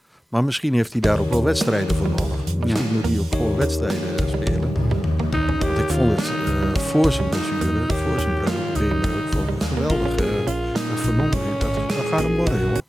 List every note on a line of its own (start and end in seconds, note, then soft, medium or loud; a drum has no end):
1.03 1.25 D#2 loud
1.03 1.86 D#3 medium
1.03 3.28 D#4 medium
1.03 1.15 D#4 medium
1.03 3.28 G4 medium
1.03 3.29 A#4 medium
1.03 3.29 C#5 medium
1.03 kick medium
1.03 closed hi-hat medium
1.20 muted clean electric guitar stroke soft
1.32 1.54 D#2 medium
1.32 1.44 C#4 medium
1.32 closed hi-hat medium
1.61 1.72 A#3 medium
1.61 snare loud
1.61 closed hi-hat medium
1.77 muted clean electric guitar stroke soft
1.90 2.11 D#2 medium
1.90 kick medium
1.90 closed hi-hat medium
2.06 2.15 G3 medium
2.18 2.40 C#2 medium
2.18 2.30 G3 medium
2.18 kick medium
2.18 closed hi-hat medium
2.34 muted clean electric guitar stroke soft
2.47 2.68 F2 medium
2.47 closed hi-hat medium
2.63 2.72 G3 medium
2.76 snare loud
2.76 closed hi-hat medium
3.04 3.25 E2 medium
3.04 3.16 A#3 medium
3.04 open hi-hat medium
3.32 3.54 D#2 loud
3.32 4.14 D#3 medium
3.32 5.28 D#4 medium
3.32 3.44 D#4 medium
3.32 5.29 G4 medium
3.32 5.29 A#4 medium
3.32 5.29 C#5 medium
3.32 kick medium
3.32 closed hi-hat medium
3.49 muted clean electric guitar stroke soft
3.61 3.82 D#2 medium
3.61 3.73 C#4 medium
3.61 closed hi-hat medium
3.90 4.02 A#3 medium
3.90 snare loud
3.90 closed hi-hat medium
4.06 muted clean electric guitar stroke soft
4.18 4.40 C#2 medium
4.18 kick medium
4.18 closed hi-hat medium
4.34 4.43 G3 medium
4.47 4.68 D#2 medium
4.47 4.59 G3 medium
4.47 kick loud
4.47 high tom medium
4.63 muted clean electric guitar stroke soft
4.63 high tom soft
4.75 4.97 C#2 medium
4.75 mid tom medium
4.91 5.01 G3 medium
4.91 mid tom medium
5.04 5.25 D#2 medium
5.04 mid tom medium
5.19 5.29 A#3 medium
5.19 mid tom medium
5.32 5.54 D#2 medium
5.32 5.64 D#4 medium
5.32 muted clean electric guitar stroke soft
5.32 floor tom medium
5.49 5.58 C#4 medium
5.49 floor tom medium
5.60 5.83 D#2 medium
5.60 6.43 D#3 medium
5.60 7.85 D#4 medium
5.60 5.73 D#4 medium
5.60 7.85 G4 medium
5.60 5.92 G4 loud
5.60 7.86 A#4 medium
5.60 7.86 C#5 medium
5.60 kick loud
5.60 closed hi-hat medium
5.77 muted clean electric guitar stroke soft
5.90 6.11 D#2 loud
5.90 6.01 C#4 medium
5.90 6.19 F4 medium
5.90 closed hi-hat medium
6.18 6.30 A#3 medium
6.18 6.77 D#4 medium
6.18 snare medium
6.18 closed hi-hat medium
6.34 muted clean electric guitar stroke soft
6.47 6.68 C#2 medium
6.47 closed hi-hat medium
6.63 6.72 G3 medium
6.76 6.87 G3 medium
6.76 7.35 C#4 medium
6.76 kick medium
6.76 closed hi-hat medium
6.91 muted clean electric guitar stroke soft
7.04 7.25 C#2 medium
7.04 kick medium
7.04 closed hi-hat medium
7.20 7.29 G3 medium
7.33 7.92 D#4 medium
7.33 snare medium
7.33 closed hi-hat medium
7.61 7.83 E2 medium
7.61 7.73 A#3 medium
7.61 closed hi-hat medium
7.89 8.11 D#2 medium
7.89 8.72 D#3 medium
7.89 9.86 D#4 medium
7.89 8.01 D#4 medium
7.89 8.49 G4 loud
7.89 9.86 G4 medium
7.89 9.86 A#4 medium
7.89 9.87 C#5 medium
7.89 kick medium
7.89 closed hi-hat medium
8.05 muted clean electric guitar stroke soft
8.18 8.40 D#2 loud
8.18 8.30 C#4 medium
8.18 closed hi-hat medium
8.47 8.58 A#3 medium
8.47 8.77 F4 medium
8.47 snare loud
8.47 closed hi-hat medium
8.62 muted clean electric guitar stroke soft
8.75 8.97 C#2 medium
8.75 9.63 D#4 medium
8.75 closed hi-hat medium
8.91 9.01 G3 medium
9.04 9.15 G3 medium
9.04 kick loud
9.04 closed hi-hat medium
9.20 muted clean electric guitar stroke soft
9.33 9.54 C#2 medium
9.33 kick medium
9.33 closed hi-hat medium
9.49 9.58 G3 medium
9.61 9.83 D#2 medium
9.61 snare loud
9.61 closed hi-hat medium
9.77 9.86 A#3 medium
9.89 10.33 A#1 medium
9.89 10.72 A#2 medium
9.89 12.14 C#4 medium
9.89 12.14 F4 medium
9.89 10.21 F4 medium
9.89 12.15 G#4 medium
9.89 12.15 A#4 medium
9.89 muted clean electric guitar stroke soft
9.89 kick medium
9.89 closed hi-hat medium
10.05 10.15 C#4 medium
10.18 10.30 A#3 medium
10.18 10.49 G#4 loud
10.18 kick medium
10.18 closed hi-hat medium
10.34 muted clean electric guitar stroke soft
10.47 10.68 A#1 medium
10.47 10.58 C#4 medium
10.47 10.78 F4 medium
10.47 closed hi-hat medium
10.75 10.87 A#3 medium
10.75 11.35 D#4 medium
10.75 snare loud
10.75 closed hi-hat medium
10.91 muted clean electric guitar stroke soft
11.04 11.25 A#1 medium
11.04 closed hi-hat medium
11.20 11.29 G#3 medium
11.32 11.44 G#3 medium
11.32 11.92 C#4 medium
11.32 kick medium
11.32 closed hi-hat medium
11.48 muted clean electric guitar stroke soft
11.61 11.82 G#1 medium
11.61 kick medium
11.61 closed hi-hat medium
11.77 11.86 G#3 medium
11.90 12.49 G#4 loud
11.90 snare medium
11.90 closed hi-hat medium
12.18 12.40 A#1 medium
12.18 12.80 A#2 medium
12.18 12.30 A#3 medium
12.18 12.80 C#4 medium
12.18 12.80 D#4 medium
12.18 12.80 F#4 medium
12.18 12.80 A#4 medium
12.18 closed hi-hat medium
12.47 12.68 A#1 medium
12.47 12.58 D#4 medium
12.47 12.80 F#4 medium
12.47 kick medium
12.47 closed hi-hat medium
12.63 muted clean electric guitar stroke soft
12.75 12.80 A#1 medium
12.75 12.80 C#4 medium
12.75 closed hi-hat medium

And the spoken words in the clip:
Maar misschien heeft hij daar ook wel wedstrijden voor nodig. Misschien Ja. moet hij ook gewoon wedstrijden spelen. Mhm. Want ik vond het eh, voor zijn blessure, voor zijn breuk, beenbreuk, vond ik geweldig. eh, ik dacht van, dat, dat gaat hem worden, jongen.